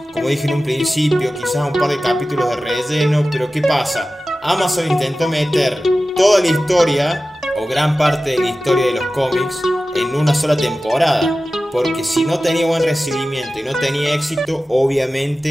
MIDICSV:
0, 0, Header, 1, 2, 480
1, 0, Start_track
1, 0, Key_signature, 3, "minor"
1, 0, Tempo, 631579
1, 844, Time_signature, 4, 2, 24, 8
1, 10984, End_track
2, 0, Start_track
2, 0, Title_t, "Synth arpeggio sound"
2, 0, Program_c, 0, 84
2, 126, Note_on_c, 0, 64, 69
2, 321, Note_off_c, 0, 64, 0
2, 365, Note_on_c, 0, 64, 72
2, 495, Note_off_c, 0, 64, 0
2, 607, Note_on_c, 0, 64, 73
2, 736, Note_off_c, 0, 64, 0
2, 846, Note_on_c, 0, 66, 99
2, 1041, Note_off_c, 0, 66, 0
2, 1087, Note_on_c, 0, 71, 74
2, 1216, Note_off_c, 0, 71, 0
2, 1326, Note_on_c, 0, 66, 104
2, 1455, Note_off_c, 0, 66, 0
2, 1566, Note_on_c, 0, 66, 98
2, 1696, Note_off_c, 0, 66, 0
2, 1806, Note_on_c, 0, 66, 82
2, 1936, Note_off_c, 0, 66, 0
2, 2046, Note_on_c, 0, 71, 94
2, 2123, Note_off_c, 0, 71, 0
2, 2285, Note_on_c, 0, 69, 95
2, 2415, Note_off_c, 0, 69, 0
2, 2524, Note_on_c, 0, 81, 74
2, 2655, Note_off_c, 0, 81, 0
2, 2763, Note_on_c, 0, 73, 97
2, 2842, Note_off_c, 0, 73, 0
2, 3004, Note_on_c, 0, 78, 74
2, 3135, Note_off_c, 0, 78, 0
2, 3244, Note_on_c, 0, 76, 102
2, 3440, Note_off_c, 0, 76, 0
2, 3483, Note_on_c, 0, 66, 94
2, 3614, Note_off_c, 0, 66, 0
2, 3723, Note_on_c, 0, 66, 98
2, 3920, Note_off_c, 0, 66, 0
2, 3962, Note_on_c, 0, 71, 72
2, 4094, Note_off_c, 0, 71, 0
2, 4203, Note_on_c, 0, 66, 96
2, 4334, Note_off_c, 0, 66, 0
2, 4444, Note_on_c, 0, 66, 99
2, 4574, Note_off_c, 0, 66, 0
2, 4684, Note_on_c, 0, 66, 82
2, 4815, Note_off_c, 0, 66, 0
2, 4924, Note_on_c, 0, 71, 98
2, 5002, Note_off_c, 0, 71, 0
2, 5164, Note_on_c, 0, 69, 106
2, 5295, Note_off_c, 0, 69, 0
2, 5403, Note_on_c, 0, 81, 74
2, 5534, Note_off_c, 0, 81, 0
2, 5645, Note_on_c, 0, 73, 95
2, 5723, Note_off_c, 0, 73, 0
2, 5884, Note_on_c, 0, 78, 75
2, 6014, Note_off_c, 0, 78, 0
2, 6123, Note_on_c, 0, 76, 93
2, 6319, Note_off_c, 0, 76, 0
2, 6364, Note_on_c, 0, 66, 98
2, 6495, Note_off_c, 0, 66, 0
2, 6603, Note_on_c, 0, 66, 100
2, 6799, Note_off_c, 0, 66, 0
2, 6843, Note_on_c, 0, 71, 77
2, 6974, Note_off_c, 0, 71, 0
2, 7083, Note_on_c, 0, 66, 104
2, 7214, Note_off_c, 0, 66, 0
2, 7324, Note_on_c, 0, 66, 99
2, 7455, Note_off_c, 0, 66, 0
2, 7565, Note_on_c, 0, 66, 82
2, 7695, Note_off_c, 0, 66, 0
2, 7803, Note_on_c, 0, 71, 92
2, 7882, Note_off_c, 0, 71, 0
2, 8043, Note_on_c, 0, 69, 99
2, 8174, Note_off_c, 0, 69, 0
2, 8284, Note_on_c, 0, 81, 79
2, 8415, Note_off_c, 0, 81, 0
2, 8524, Note_on_c, 0, 64, 100
2, 8720, Note_off_c, 0, 64, 0
2, 8764, Note_on_c, 0, 68, 77
2, 8895, Note_off_c, 0, 68, 0
2, 9004, Note_on_c, 0, 64, 104
2, 9134, Note_off_c, 0, 64, 0
2, 9245, Note_on_c, 0, 64, 102
2, 9375, Note_off_c, 0, 64, 0
2, 9485, Note_on_c, 0, 64, 79
2, 9615, Note_off_c, 0, 64, 0
2, 9726, Note_on_c, 0, 71, 98
2, 9803, Note_off_c, 0, 71, 0
2, 9964, Note_on_c, 0, 68, 98
2, 10095, Note_off_c, 0, 68, 0
2, 10205, Note_on_c, 0, 80, 78
2, 10335, Note_off_c, 0, 80, 0
2, 10445, Note_on_c, 0, 71, 101
2, 10523, Note_off_c, 0, 71, 0
2, 10686, Note_on_c, 0, 76, 72
2, 10816, Note_off_c, 0, 76, 0
2, 10925, Note_on_c, 0, 74, 105
2, 10984, Note_off_c, 0, 74, 0
2, 10984, End_track
0, 0, End_of_file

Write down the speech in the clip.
Como dije en un principio, quizás un par de capítulos de relleno, pero ¿qué pasa? Amazon intentó meter toda la historia, o gran parte de la historia de los cómics, en una sola temporada porque si no tenía buen recibimiento y no tenía éxito, obviamente